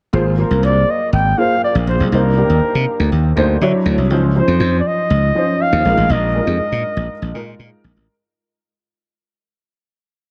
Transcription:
0.13 G#1 A#3 F4 G#4 C5
0.38 A#3 F4 G#4 A#4 C5
0.51 C2
0.63 C2 D5
0.90 D#5
1.13 G#1 G5
1.37 A#3 F4 G#4 C5 F5
1.64 D5
1.75 A#1
1.87 A#1 C5
2.00 B1
2.07 C5
2.12 C2 A#3 D4 D#4 A#4 C5
2.37 A#3 D4 D#4 G4
2.50 D#2
2.62 muted slap bass stroke
2.75 C3
3.00 D2
3.12 D#2
3.36 D2 A#3 D4 D#4 C5
3.61 D3 F#3 D4 E4 C#5
3.86 D2
3.98 C2
4.10 C#2 F3 C#4 D#4 C5
4.35 F3 C#4 D#4 C5
4.48 F2
4.60 F2
4.79 D5
4.87 D#5
5.10 C#2
5.35 F3 C#4 D#4 C5
5.62 F5
5.73 D#2
5.85 A#1 G#3 D4 F4 A#4
5.91 D#4
5.97 A1
6.09 A#1 D#5
6.34 G#3 D4 F4 A#4
6.41 D#4
6.47 F2
6.60 muted slap bass stroke
6.72 A#2
6.97 A#1
7.22 A#1
7.34 A#2 G#3 D#4 F4 A#4
7.59 A#2
7.84 A#1
7.96 A1

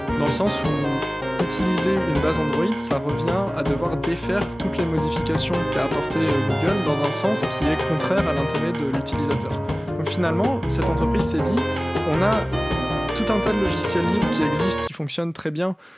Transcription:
Already playing: D#2 G4
0.07 D#2 G2 A#2 A#3 A#4, high bongo, high conga, high timbale, maracas
0.26 G2 A#4, high bongo, high conga, low conga, high timbale, maracas
0.45 C3 C#3 C#4 D#4 D#5, high bongo, high conga, low conga, maracas
0.64 G#1 A#2 C#5, high bongo, low bongo, high conga, high timbale, low timbale, maracas
0.83 G#2 D#3 D#4 F#4 C5, high bongo, maracas
1.02 high bongo, high conga, high timbale, maracas
1.21 F#2 C3 C4 A#4 C5, high conga, maracas
1.39 G#2 C5, high bongo, high conga, high timbale, maracas
1.58 D#2 G#2 D#3 D#4 F#4 C5, high bongo, high conga, high timbale, maracas
1.77 C3 C4 C5, high bongo, high conga, high timbale, maracas
1.96 F#2 C3 C4 A#4 C5, high bongo, high conga, maracas
2.15 D#2 G#2 C5, high bongo, low bongo, high conga, high timbale, low timbale, maracas
2.33 A#2 A#3 A#4, high bongo, high conga, maracas
2.52 A#2 A#3 A#4, high bongo, high conga, high timbale, maracas
2.71 high conga, high timbale, maracas
2.90 C#3 C#4 D#4, high bongo, high conga, maracas
3.09 A#1 A#2 A#3 A#4, high bongo, high conga, high timbale, maracas
3.28 high bongo, high conga, low conga, high timbale, maracas
3.47 C#3 C#4 D#4, high bongo, high conga, maracas
3.65 A#1, high bongo, low bongo, high conga, high timbale, low timbale, maracas
3.84 C#3 C#4 F4, high bongo, high conga, maracas
4.03 high bongo, high conga, high timbale, maracas
4.22 A#2 A#3 A#4, high conga, maracas
4.41 high bongo, high conga, high timbale, maracas
4.60 D#2 C#3 C#4 D#4, high bongo, high conga, high timbale, maracas
4.78 A#2 A#3 A#4, high bongo, high conga, high timbale, maracas
4.97 A#2 A#3 A#4, low bongo, high conga, maracas
5.16 G#1, low bongo, high conga, high timbale, maracas
5.35 C3 C4 C5, low bongo, high conga, maracas
5.53 G#2 C3 C4 C5, high bongo, high timbale, maracas
5.72 F2 G#4, high conga, high timbale, maracas
5.91 F#2 D#3 D#4 F#4 A#4, high bongo, high conga, maracas
6.10 G#2 C3 C4 C5, high bongo, high conga, high timbale, maracas
6.29 G#2 C5, high bongo, high conga, low conga, high timbale, maracas
6.48 C#3 D#3 D#4 F#4 F5, high bongo, high conga, low conga, maracas
6.67 A2 C3 D#5, high bongo, low bongo, high conga, high timbale, low timbale, maracas
6.86 A2 D#3 D#4 F#4 D5, high bongo, high conga, maracas
7.04 high bongo, high conga, high timbale, maracas
7.23 A2 C3 C4 C5, high conga, maracas
7.42 C3 D#5, high bongo, high conga, high timbale, maracas
7.61 D#2 C3 D#3 D#4 F#4 D#5, high bongo, high conga, high timbale, maracas
7.79 C3 C4 C5, high bongo, high conga, high timbale, maracas
7.99 B2 C3 C4 C5 D5, high bongo, high conga, maracas
8.17 D#2 C3 D#5, high bongo, low bongo, high conga, high timbale, maracas
8.36 A#2 A#3 A#4, high bongo, high conga, maracas
8.55 A#2 A#3 A#4, high bongo, high timbale, maracas
8.74 high conga, high timbale, maracas
8.93 C#3 C#4 D#4, high bongo, high conga, maracas
9.12 G2 A#2 A#3 A#4, high bongo, high conga, high timbale, maracas
9.31 high bongo, high conga, low conga, high timbale, maracas
9.50 C#3 C#4 D#4, high bongo, high conga, low conga, maracas
9.68 G2, high bongo, low bongo, high conga, high timbale, maracas
9.87 D3 D4 F4, high bongo, high conga, maracas
10.06 high bongo, high conga, high timbale, maracas
10.25 A#2 A#3 A#4, high conga, maracas
10.44 high bongo, high conga, high timbale, maracas
10.63 C2 E3 E4 G#4, high bongo, high conga, high timbale, maracas
10.82 A#2 A#3 A#4, high bongo, high conga, high timbale, maracas
11.00 A#2 A#3 A#4, high bongo, high conga, maracas
11.19 F2, high bongo, low bongo, high conga, maracas
11.38 C3 C4 C5, high bongo, high conga, low timbale, maracas
11.57 G#2 C3 C4 C5, high bongo, high conga, high timbale, maracas
11.76 F2 G#4, high conga, high timbale, maracas
11.95 D#3 D#4 F4, high bongo, high conga, maracas
12.14 C2 G2 C3 C4 A#4 C5, high bongo, high conga, high timbale, maracas
12.32 F2 A#4, high bongo, high conga, low conga, high timbale, maracas
12.51 C3 D#3 D#4 F4 D#5, high bongo, high conga, low conga, maracas
12.70 A#1, high bongo, low bongo, high conga, high timbale, low timbale, maracas
12.90 D3 D4 F4, high bongo, high conga, maracas
13.08 A#2 D5, high bongo, high timbale, maracas
13.27 A#2 A#3 A#4, high conga, maracas
13.46 G#2 C5, high bongo, high conga, high timbale, maracas
13.65 F2 D3 D4 F4, high bongo, high conga, high timbale, maracas
13.83 F2 A#2 A#3 A#4, high bongo, high conga, high timbale, maracas
14.02 A#2 A#3 A#4, high bongo, high conga, maracas
14.20 D#2 G#2 C5, high bongo, low bongo, high conga, high timbale, low timbale, maracas
14.40 A#2 A#3 A#4, high bongo, high conga, maracas
14.59 A#2 A#3 A#4 C#5, high bongo, high conga, high timbale, maracas
14.78 high conga, high timbale, maracas

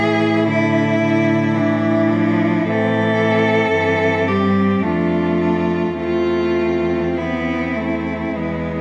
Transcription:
Already playing: A2 E3 E4 G#4
0.47 D3 E4
1.01 D3
1.54 E3 D4
2.10 F3
2.68 A2 E3 C4 A4
3.21 C4
3.73 G2 E3
4.27 G3 G4
4.83 F2 A3 D4 F4
5.41 D4
5.98 E2 A3 C4 F4
7.17 B3 E4
7.76 A3
8.36 E2 G#3 B3

